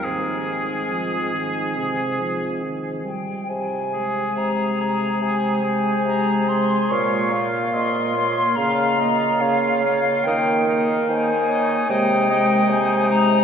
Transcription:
<<
  \new Staff \with { instrumentName = "Flute" } { \time 4/4 \key aes \major \tempo 4 = 72 aes''2.~ aes''8 g''8 | aes''4 bes''4 aes''4 bes''8 c'''8 | des'''4 c'''4 bes''4 f''8 f''8 | g''8 r8 aes''4 g''4 aes''8 bes''8 | }
  \new Staff \with { instrumentName = "Clarinet" } { \time 4/4 \key aes \major c'2.~ c'8 r8 | r2 c''2 | des''8 f''8 ees''8 des''8 f''8 ees''8 des''4 | bes'4 c''8 des''8 ees''8 ees''8 c''8 r8 | }
  \new Staff \with { instrumentName = "Oboe" } { \time 4/4 \key aes \major aes'2. r4 | r8 aes'4 aes'4 aes'4 aes'8 | f'8 f'4 f'8 f'8 f'4 f'8 | ees'8 ees'4 ees'8 ees'8 ees'4 ees'8 | }
  \new Staff \with { instrumentName = "French horn" } { \clef bass \time 4/4 \key aes \major ees4 f8 ees8 c8 f8 ees8 g8 | r8 aes4 aes4 aes4 aes8 | bes8 bes4 bes8 bes8 bes4 bes8 | bes8 bes4 bes8 aes8 aes4 aes8 | }
  \new Staff \with { instrumentName = "Bassoon" } { \clef bass \time 4/4 \key aes \major aes,2.~ aes,8 r8 | c4 c4 c4 c4 | bes,4 bes,4 des4 des4 | ees4 ees4 c4 c4 | }
>>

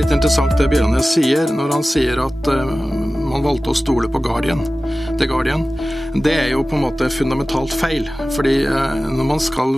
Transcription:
<<
  \new Staff \with { instrumentName = "Soft synth lead" } { \time 4/4 \key a \minor \tempo 4 = 125 e''2. r4 | r1 | r1 | r1 |
r1 | }
  \new Staff \with { instrumentName = "Upright piano" } { \time 4/4 \key a \minor e'4 d'8 e'8 e'8 e'8 e'8 e'8 | e'4 d'8 e'8 e'8 e'8 e'8 e'8 | e'4 d'8 e'8 e'8 e'8 e'8 e'8 | e'4 d'8 e'8 e'8 e'8 e'8 e'8 |
e'4 d'8 e'8 e'8 e'8 e'8 e'8 | }
  \new Staff \with { instrumentName = "Sub bass" } { \clef bass \time 4/4 \key a \minor c,2 r2 | a,,1~ | a,,1 | e,,1~ |
e,,1 | }
  \new DrumStaff \with { instrumentName = "Drums" } \drummode { \time 4/4 <hh bd>8 hh8 <hh bd>8 hh8 hh8 hh16 hh16 hh8 hh16 hh16 | r4 r4 r4 r4 | r4 r4 r4 r4 | r4 r4 r4 r4 |
r4 r4 r4 r4 | }
>>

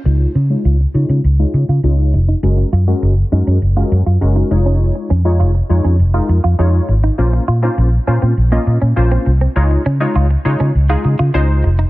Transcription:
<<
  \new Staff \with { instrumentName = "Analog polysynth" } { \time 4/4 \key des \major \tempo 4 = 101 <aes ees' f' des''>8 r16 <aes ees' f' des''>8 r16 <aes ees' f' des''>8 r16 <aes ees' f' des''>8 r16 <aes ees' f' des''>8 r8 | <aes des' ges' bes'>8 r16 <aes des' ges' bes'>8 r16 <aes des' ges' bes'>8 r16 <aes des' ges' bes'>8 r16 <aes des' ges' bes'>8 <aes ees' f' des''>8~ | <aes ees' f' des''>8 r16 <aes ees' f' des''>8 r16 <aes ees' f' des''>8 r16 <aes ees' f' bes'>8 r16 <aes ees' f' des''>8 r8 | <bes des' f' c''>8 r16 <bes des' f' c''>8 r16 <bes des' f' c''>8 r16 <bes des' f' ees''>8 r16 <bes des' f' c''>8 r8 |
<aes ees' f' des''>8 r16 <aes ees' f' des''>8 r16 <aes ees' f' des''>8 r16 <aes ees' f' aes'>8 r16 <aes ees' f' c''>8 r8 | }
  \new Staff \with { instrumentName = "Clean electric guitar" } { \time 4/4 \key des \major r8 des'16 ees'16 f'16 r8 des'16 r16 f'16 r16 f'16 des'16 r8 ees'16 | r8 f'16 ges'16 r8 ees'16 des'16 r16 f'16 r16 f'16 r16 ees'16 r16 des'16 | r8 des'16 ees'16 f'16 r8 des'16 r16 f'16 r16 f'16 des'16 r8 ees'16 | r8 f'16 ees'16 r8 des'16 c'16 r16 bes16 r16 des'16 r16 c'16 r16 c'16 |
r8 des'16 ees'16 f'16 r8 des'16 r16 f'16 r16 f'16 des'16 r8 ees'16 | }
  \new Staff \with { instrumentName = "Fingered electric bass" } { \clef bass \time 4/4 \key des \major des,8 des8 des,8 des16 des16 des,8 des16 des16 des,8 f,,8 | ges,,8 ges,8 ges,,8 ges,16 ges,16 ges,,8 ges,16 ges,16 ges,,8 f,,8~ | f,,8 f,8 f,,8 f,16 f,16 f,,8 f,16 f,16 f,8 aes,,8 | bes,,8 bes,8 bes,,8 bes,16 bes,16 bes,,8 bes,16 bes,16 bes,,8 c,8 |
des,8 des8 des,8 des16 des16 des,8 des16 des16 des,8 f,,8 | }
>>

